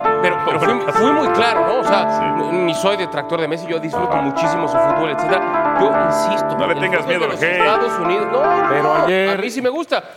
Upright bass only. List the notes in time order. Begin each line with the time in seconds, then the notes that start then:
0.04 D2
0.94 A1
1.85 D2
2.75 A1
3.66 D2
4.56 D2
5.47 D2
6.38 D2
7.28 D2
8.19 D2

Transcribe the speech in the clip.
Pero, pero Bueno, fui, no muy claro, ¿no? O sea, Sí. ni soy detractor de Messi, yo disfruto Ajá. muchísimo su fútbol, etcétera. Yo insisto. No le tengas miedo de al los hate. Estados Unidos. No, no, Pero no. ayer- A mí sí me gusta.